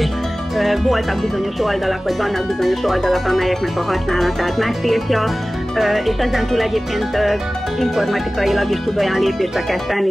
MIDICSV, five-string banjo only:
0, 0, Header, 1, 2, 480
1, 0, Start_track
1, 0, Tempo, 265369
1, 427, Time_signature, 4, 2, 24, 8
1, 17942, End_track
2, 0, Start_track
2, 0, Title_t, "Five-string banjo"
2, 0, Program_c, 0, 105
2, 0, Note_on_c, 0, 56, 63
2, 0, Note_on_c, 0, 59, 69
2, 0, Note_on_c, 0, 68, 58
2, 225, Note_on_c, 0, 64, 63
2, 385, Note_off_c, 0, 56, 0
2, 433, Note_off_c, 0, 59, 0
2, 440, Note_on_c, 0, 59, 76
2, 643, Note_off_c, 0, 68, 0
2, 678, Note_off_c, 0, 64, 0
2, 700, Note_on_c, 0, 64, 65
2, 917, Note_on_c, 0, 71, 55
2, 1175, Note_off_c, 0, 59, 0
2, 1182, Note_on_c, 0, 59, 78
2, 1347, Note_off_c, 0, 64, 0
2, 1389, Note_on_c, 0, 68, 66
2, 1644, Note_off_c, 0, 71, 0
2, 1651, Note_on_c, 0, 71, 60
2, 1870, Note_on_c, 0, 64, 59
2, 2079, Note_off_c, 0, 68, 0
2, 2136, Note_on_c, 0, 68, 60
2, 2346, Note_off_c, 0, 68, 0
2, 2347, Note_off_c, 0, 64, 0
2, 2353, Note_on_c, 0, 66, 68
2, 2609, Note_off_c, 0, 59, 0
2, 2617, Note_on_c, 0, 59, 61
2, 2807, Note_off_c, 0, 66, 0
2, 2828, Note_on_c, 0, 66, 56
2, 3089, Note_on_c, 0, 54, 56
2, 3263, Note_off_c, 0, 59, 0
2, 3303, Note_on_c, 0, 59, 69
2, 3517, Note_off_c, 0, 66, 0
2, 3542, Note_off_c, 0, 54, 0
2, 3563, Note_on_c, 0, 54, 66
2, 3779, Note_on_c, 0, 66, 55
2, 3994, Note_off_c, 0, 59, 0
2, 4025, Note_off_c, 0, 66, 0
2, 4046, Note_on_c, 0, 66, 63
2, 4184, Note_off_c, 0, 71, 0
2, 4216, Note_off_c, 0, 54, 0
2, 4243, Note_off_c, 0, 66, 0
2, 4264, Note_on_c, 0, 66, 72
2, 4720, Note_off_c, 0, 66, 0
2, 4742, Note_on_c, 0, 66, 64
2, 5008, Note_on_c, 0, 71, 61
2, 5200, Note_off_c, 0, 66, 0
2, 5222, Note_on_c, 0, 66, 67
2, 5461, Note_off_c, 0, 66, 0
2, 5482, Note_on_c, 0, 66, 67
2, 5657, Note_off_c, 0, 71, 0
2, 5702, Note_on_c, 0, 71, 59
2, 5942, Note_off_c, 0, 66, 0
2, 5964, Note_on_c, 0, 66, 62
2, 6171, Note_off_c, 0, 66, 0
2, 6178, Note_on_c, 0, 69, 65
2, 6180, Note_off_c, 0, 71, 0
2, 6442, Note_on_c, 0, 61, 60
2, 6633, Note_off_c, 0, 69, 0
2, 6654, Note_on_c, 0, 69, 61
2, 6924, Note_on_c, 0, 57, 60
2, 7094, Note_off_c, 0, 61, 0
2, 7133, Note_on_c, 0, 61, 66
2, 7348, Note_off_c, 0, 69, 0
2, 7378, Note_off_c, 0, 57, 0
2, 7400, Note_on_c, 0, 57, 65
2, 7618, Note_on_c, 0, 69, 58
2, 7827, Note_off_c, 0, 61, 0
2, 7877, Note_on_c, 0, 64, 61
2, 8053, Note_off_c, 0, 57, 0
2, 8092, Note_on_c, 0, 61, 83
2, 8310, Note_off_c, 0, 69, 0
2, 8339, Note_off_c, 0, 64, 0
2, 8361, Note_on_c, 0, 64, 61
2, 8581, Note_on_c, 0, 71, 61
2, 8787, Note_off_c, 0, 61, 0
2, 8841, Note_on_c, 0, 61, 76
2, 9013, Note_off_c, 0, 64, 0
2, 9065, Note_on_c, 0, 69, 72
2, 9272, Note_off_c, 0, 71, 0
2, 9326, Note_on_c, 0, 71, 61
2, 9493, Note_off_c, 0, 61, 0
2, 9541, Note_on_c, 0, 64, 55
2, 9753, Note_off_c, 0, 69, 0
2, 9800, Note_on_c, 0, 69, 61
2, 9976, Note_off_c, 0, 71, 0
2, 10015, Note_off_c, 0, 64, 0
2, 10016, Note_off_c, 0, 69, 0
2, 10022, Note_on_c, 0, 66, 67
2, 10284, Note_on_c, 0, 59, 58
2, 10482, Note_off_c, 0, 66, 0
2, 10503, Note_on_c, 0, 66, 55
2, 10771, Note_on_c, 0, 71, 65
2, 10958, Note_off_c, 0, 66, 0
2, 10980, Note_on_c, 0, 66, 64
2, 11224, Note_off_c, 0, 66, 0
2, 11246, Note_on_c, 0, 66, 62
2, 11458, Note_off_c, 0, 71, 0
2, 11466, Note_on_c, 0, 71, 58
2, 11708, Note_off_c, 0, 66, 0
2, 11729, Note_on_c, 0, 66, 61
2, 11928, Note_off_c, 0, 59, 0
2, 11936, Note_on_c, 0, 59, 79
2, 12186, Note_off_c, 0, 66, 0
2, 12208, Note_on_c, 0, 66, 59
2, 12408, Note_off_c, 0, 71, 0
2, 12415, Note_on_c, 0, 71, 59
2, 12674, Note_off_c, 0, 59, 0
2, 12681, Note_on_c, 0, 59, 75
2, 12859, Note_off_c, 0, 66, 0
2, 12904, Note_on_c, 0, 66, 68
2, 13159, Note_off_c, 0, 71, 0
2, 13166, Note_on_c, 0, 71, 62
2, 13365, Note_off_c, 0, 66, 0
2, 13387, Note_on_c, 0, 66, 56
2, 13630, Note_off_c, 0, 66, 0
2, 13652, Note_on_c, 0, 66, 63
2, 13862, Note_off_c, 0, 59, 0
2, 13864, Note_off_c, 0, 66, 0
2, 13869, Note_on_c, 0, 59, 88
2, 14345, Note_off_c, 0, 71, 0
2, 14353, Note_on_c, 0, 71, 60
2, 14614, Note_off_c, 0, 59, 0
2, 14621, Note_on_c, 0, 59, 74
2, 14834, Note_on_c, 0, 68, 70
2, 15089, Note_off_c, 0, 71, 0
2, 15096, Note_on_c, 0, 71, 62
2, 15310, Note_on_c, 0, 64, 62
2, 15523, Note_off_c, 0, 68, 0
2, 15574, Note_on_c, 0, 68, 65
2, 15766, Note_off_c, 0, 64, 0
2, 15788, Note_on_c, 0, 64, 68
2, 16226, Note_off_c, 0, 68, 0
2, 16270, Note_on_c, 0, 68, 55
2, 16481, Note_off_c, 0, 64, 0
2, 16530, Note_off_c, 0, 71, 0
2, 16538, Note_on_c, 0, 71, 63
2, 16749, Note_on_c, 0, 64, 70
2, 16963, Note_off_c, 0, 68, 0
2, 17014, Note_on_c, 0, 68, 59
2, 17153, Note_off_c, 0, 59, 0
2, 17227, Note_off_c, 0, 71, 0
2, 17234, Note_on_c, 0, 71, 59
2, 17444, Note_off_c, 0, 64, 0
2, 17483, Note_off_c, 0, 68, 0
2, 17504, Note_on_c, 0, 68, 57
2, 17709, Note_off_c, 0, 68, 0
2, 17717, Note_on_c, 0, 66, 72
2, 17942, Note_off_c, 0, 66, 0
2, 17942, Note_off_c, 0, 71, 0
2, 17942, End_track
0, 0, End_of_file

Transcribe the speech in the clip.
is. Uh, voltak bizonyos oldalak, vagy vannak bizonyos oldalak, amelyeknek a használatát megtiltja, és ezen túl egyébként informatikailag is tud olyan lépéseket tenni,